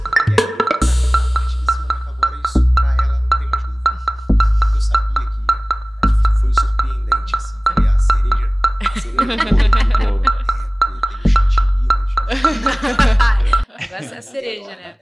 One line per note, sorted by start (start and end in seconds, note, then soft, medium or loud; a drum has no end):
0.06 high woodblock soft
0.13 high woodblock soft
0.16 high woodblock medium
0.20 high woodblock medium
0.27 mid tom medium
0.38 cross-stick loud
0.38 closed hi-hat medium
0.60 cross-stick medium
0.60 high woodblock medium
0.67 cross-stick medium
0.67 high woodblock medium
0.71 high woodblock soft
0.74 high woodblock soft
0.82 2.53 B1 medium
0.82 crash medium
0.82 high woodblock soft
1.14 high woodblock medium
1.36 high woodblock soft
1.69 high woodblock medium
1.90 high woodblock soft
2.23 high woodblock medium
2.45 high woodblock soft
2.55 4.27 B1 medium
2.77 high woodblock medium
2.99 high woodblock soft
3.32 high woodblock medium
3.53 high woodblock soft
3.86 high woodblock medium
4.08 high woodblock soft
4.30 6.01 G#1 medium
4.40 high woodblock medium
4.62 high woodblock soft
4.95 high woodblock medium
5.16 high woodblock soft
5.49 high woodblock medium
5.71 high woodblock soft
6.03 7.75 G#1 medium
6.03 high woodblock medium
6.25 high woodblock soft
6.58 high woodblock medium
6.79 high woodblock soft
7.12 high woodblock medium
7.34 high woodblock soft
7.66 high woodblock medium
7.77 9.49 F#1 medium
7.77 high woodblock soft
8.10 high woodblock medium
8.32 high woodblock soft
8.64 high woodblock medium
8.86 high woodblock soft
9.19 high woodblock medium
9.40 high woodblock soft
9.51 11.23 F#1 medium
9.73 high woodblock medium
9.95 high woodblock soft
10.27 high woodblock medium
10.49 high woodblock soft
10.82 high woodblock medium
11.03 high woodblock soft
11.25 12.97 F#1 medium
11.36 high woodblock medium
11.58 high woodblock soft
11.90 high woodblock medium
12.17 high woodblock soft
12.45 high woodblock medium
12.66 high woodblock soft
12.99 13.63 F#1 medium
12.99 high woodblock medium
13.21 high woodblock soft
13.53 high woodblock medium